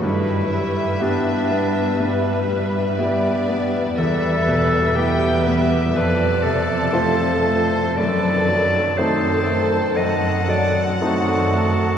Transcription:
0.02 G2 G3 E4 B4 E5
0.52 G3 E5
1.01 B3 D4 E4 G4
1.51 B3
2.00 G2 B4
2.48 G3
2.97 B3 E4 G4 D5
3.49 B3
3.97 E2 G3 A4 B4 E5
4.48 B2
4.96 G3 B3 E4 G4 B4 E5 G5
5.46 B3 E5
5.94 F2 F3 A4 B4 D5 A5
6.43 C3 A4
6.92 A3 C4 F4 C5
7.44 A3 C5
7.97 F#2 D#3 A4 B4 D5 A5
8.49 F#3
8.96 D#3 A3 C4 D#4 A4 C5 A5
9.47 A3
9.96 F#2 D#3 A4 D#5 F#5 A5
10.48 F#3 D5
11.01 D#3 A3 C4 D#4 F#4 A4 A5
11.52 A3

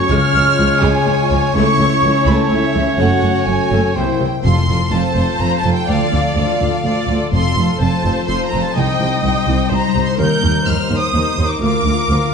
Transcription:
Already playing: F#2 C#4 F#4 A4 C#5 C#6
0.10 C#2 C#3 G#3 F4 C#5 F6
0.35 C#2 G#3
0.59 C#2 F3 F4
0.82 C#2 G#3 G#5
1.07 C#2 G#3 G#4
1.30 C#2 F3 C#4
1.54 C#2 C#3 A3 C#4 E4 C#5 C#6
1.79 C#2 A3 C#4
2.03 C#2 E3 E4
2.26 C#2 A3 B5
2.33 A5
2.38 A5
2.50 C#2 A3 A4 E5
2.74 C#2 E3
2.97 F#1 F#2 A3 F#4 C#5 F#5
3.22 F#1 F#2 A3 C#4
3.46 F#1 F#2 F#3 F#4 G#5
3.71 F#1 F#2 A3
3.95 C2 C3 A#3 E4 C5 G5
4.19 C2 C3 G3 E4 A#4
4.44 F1 F2 F3 F4 A4 C6
4.61 C4
4.67 F1 F2 F4 A4
4.78 A4
4.91 F1 F2 C4 F4 A4 C5 A5
5.10 A4
5.14 F1 F2 F4 A4
5.25 C5
5.40 F1 F2 F4 A4 A#5
5.58 C4 A5
5.63 F1 F2 F4 A4
5.74 A4 G5
5.88 D2 D3 F4 A4 D5 F5
6.06 A3
6.11 D2 F4 A4
6.20 F4
6.35 D2 A3 F4 A4 F5
6.53 F4
6.60 D2 F4 A4
6.69 A4
6.84 D2 D4 F4 A4 D5
7.02 A3
7.08 D2 F4 A4
7.18 F4
7.32 F1 F2 F3 F4 A4 C6
7.50 C4
7.57 F1 F2 F4 A4
7.65 A4
7.80 F1 F2 C4 F4 A4 C5 A5
7.97 A4
8.04 F1 F2 F4 A4
8.12 C5
8.27 F1 F2 F4 A4 C6
8.45 C4 A#5
8.51 F1 F2 F4 A4
8.60 A4 A5
8.75 C2 C3 D#4 C5 D#5 G5
8.93 G3
9.01 C2 D#4 C5
9.08 D#4
9.23 C2 G3 D#4 C5 G5
9.40 D#4
9.48 C2 D#4 C5
9.56 G4
9.71 C2 C4 D#4 C5 A#5
9.88 G3
9.95 C2 D#4 C5
10.04 D#4 C6
10.18 D#2 D#3 D#4 A#4 G6
10.36 A#3
10.43 D#2 D#4 A#4
10.52 G4
10.66 D#2 A#3 D#4 A#4 C5 F6
10.83 G4
10.90 D#2 D#4 A#4
10.99 A#4 D#6
11.14 D#2 D#4 A#4
11.31 A#3
11.38 D#2 D#4 A#4
11.46 G4 D6
11.61 D2 D3 F4 A#4 D6
11.79 D4
11.84 D2 F4 A#4
11.93 F4
12.09 D2 D4 F4 A#4
12.25 F4

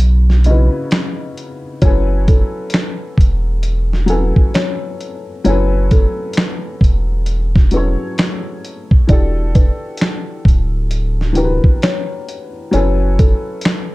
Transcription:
Already playing: B1 C#3 C#4 D#4 E4 F#4 B4
0.00 closed hi-hat
0.30 snare
0.44 C#3 C#4 D#4 E4 D#5, closed hi-hat
0.49 F#4 B4
0.91 finger snap, snare, closed hi-hat
1.37 closed hi-hat
1.82 F#1 F#3 C#4 E4 C#5 G#5, kick, closed hi-hat
1.86 A4 B4
2.28 A4, kick, closed hi-hat
2.70 finger snap, closed hi-hat
2.74 snare
3.18 E1, kick, closed hi-hat
3.63 closed hi-hat
3.93 snare
4.06 F#3 C#4 E4 A4 G#5, closed hi-hat
4.10 A4 B4
4.36 kick
4.54 C#5, finger snap, snare, closed hi-hat
5.01 closed hi-hat
5.44 F#1 F#3 C#4 E4 C#5 G#5, closed hi-hat
5.48 A4 B4
5.91 A4, kick, closed hi-hat
6.33 finger snap, closed hi-hat
6.38 snare
6.81 E1, kick, closed hi-hat
7.26 closed hi-hat
7.56 kick, snare
7.71 F#3 C#4 E4 G#4 B4, closed hi-hat
7.76 A4 C#5
8.18 finger snap, snare, closed hi-hat
8.65 closed hi-hat
8.91 kick
9.07 E1 E3 D4 F#4 G4 D5, kick, closed hi-hat
9.12 A4
9.55 B4, kick, closed hi-hat
9.97 finger snap, closed hi-hat
10.02 snare
10.45 D1, kick, closed hi-hat
10.91 closed hi-hat
11.21 snare
11.33 E3 D4 F#4 G4, closed hi-hat
11.38 A#4 B4
11.44 B4
11.64 kick
11.82 C#5, finger snap, snare, closed hi-hat
12.29 closed hi-hat
12.71 F#1 F#3 C#4 E4 C#5 G#5, closed hi-hat
12.75 A4 B4
13.19 A4, kick, closed hi-hat
13.61 finger snap, closed hi-hat
13.66 snare

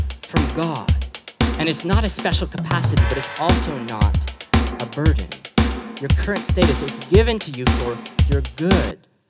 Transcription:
0.10 closed hi-hat
0.23 closed hi-hat
0.36 kick, snare, closed hi-hat
0.49 closed hi-hat
0.62 closed hi-hat
0.76 closed hi-hat
0.89 kick, closed hi-hat
1.02 closed hi-hat
1.15 closed hi-hat
1.28 closed hi-hat
1.41 kick, snare, closed hi-hat
1.54 closed hi-hat
1.67 closed hi-hat
1.80 closed hi-hat
1.93 kick, closed hi-hat
2.06 closed hi-hat
2.19 snare, closed hi-hat
2.32 kick, closed hi-hat
2.58 high tom
2.71 mid tom
2.84 mid tom
2.97 kick, closed hi-hat, crash
3.10 closed hi-hat
3.23 closed hi-hat
3.36 closed hi-hat
3.49 kick, snare, closed hi-hat
3.62 closed hi-hat
3.88 closed hi-hat
4.01 kick, closed hi-hat
4.15 kick, closed hi-hat
4.28 closed hi-hat
4.41 closed hi-hat
4.54 kick, snare, closed hi-hat
4.67 closed hi-hat
4.80 closed hi-hat
4.93 closed hi-hat
5.06 kick, closed hi-hat
5.19 closed hi-hat
5.32 closed hi-hat
5.45 closed hi-hat
5.58 kick, snare, closed hi-hat
5.71 closed hi-hat
5.97 closed hi-hat
6.10 kick, closed hi-hat
6.23 closed hi-hat
6.36 snare, closed hi-hat
6.49 kick, closed hi-hat
6.62 kick, snare, closed hi-hat
6.75 closed hi-hat
6.88 closed hi-hat
7.01 closed hi-hat
7.14 kick, closed hi-hat
7.28 closed hi-hat
7.41 closed hi-hat
7.54 closed hi-hat
7.67 kick, snare, closed hi-hat
7.80 closed hi-hat
8.06 closed hi-hat
8.19 kick, closed hi-hat
8.32 kick, closed hi-hat
8.45 closed hi-hat
8.58 closed hi-hat
8.71 kick, snare, closed hi-hat
8.84 closed hi-hat

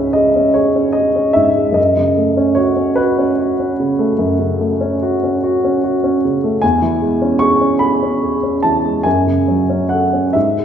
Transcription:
Already playing: C#2 G#2 G#3 C#4 G#4 E5 F#5 G#5
0.13 G#4 D#5
0.36 C#4
0.54 G#4 C#5
0.76 C#4
0.93 G#4 D#5
1.16 C#4
1.33 G#2 E5
1.56 G#3
1.72 F#2 D#5
1.97 C#3
2.17 A3
2.37 C#4
2.55 F#4 C#5
2.76 C#4
2.95 F#4 B4
3.18 C#4
3.39 F#4
3.60 C#4
3.80 C#3
3.99 A3
4.18 F#2
4.39 C#3
4.60 A3
4.81 C#4
5.02 F#4
5.24 C#4
5.43 F#4
5.64 C#4
5.84 F#4
6.04 C#4
6.25 C#3
6.44 A3
6.62 E2 G#5
6.82 E3
7.02 G#3
7.22 C#4
7.39 G#4 C#6
7.61 C#4
7.79 G#4 B5
8.03 C#4
8.23 G#4
8.43 C#4
8.63 E3 A5
8.85 G#3
9.03 F#2 G#5
9.27 C#3
9.48 F#3
9.70 C#4
9.89 A4 F#5
10.13 C#4
10.33 G#2 E5
10.58 G#3

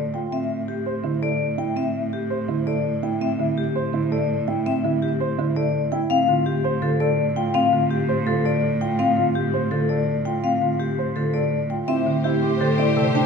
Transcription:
Already playing: A2
0.14 F4 G5
0.32 A2 C4 E5
0.68 G4
0.86 C5
1.04 D3 E4
1.22 A4 D5
1.58 E4 G5
1.76 C4 E5
2.13 G4
2.30 C5
2.48 D3 E4
2.67 A4 D5
3.03 E4 G5
3.21 C4 E5
3.39 D3 E4
3.58 G4
3.76 C5
3.94 D3 E4
4.12 A4 D5
4.48 E4 G5
4.66 C4 E5
4.84 D3 E4
5.02 G4
5.21 C5
5.38 D3 E4
5.56 A4 D5
5.92 E4 G5
6.10 A2 C4 F5
6.28 D3 F4
6.46 G4
6.64 C5
6.82 D3 F4 A4
7.00 A4 D5
7.36 F4 G5
7.54 C4 F5
7.72 D3 F4
7.91 G4
8.09 C5
8.27 D3 F4 A4
8.45 A4 D5
8.81 F4 G5
8.99 C4 F5
9.17 D3 F4
9.35 G4
9.54 C5
9.71 D3 F4 A4
9.89 A4 D5
10.25 F4 G5
10.44 C4 F5
10.62 D3 F4
10.80 G4
10.99 C5
11.16 D3 F4 A4
11.34 A4 D5
11.70 F4 G5
11.88 A2 C4 E4 G4 C5 E5
12.07 D3
12.24 E4 G4
12.43 G4
12.61 D3 A4 C5
12.78 E4 D5
12.97 C3 A4
13.15 D4 G5

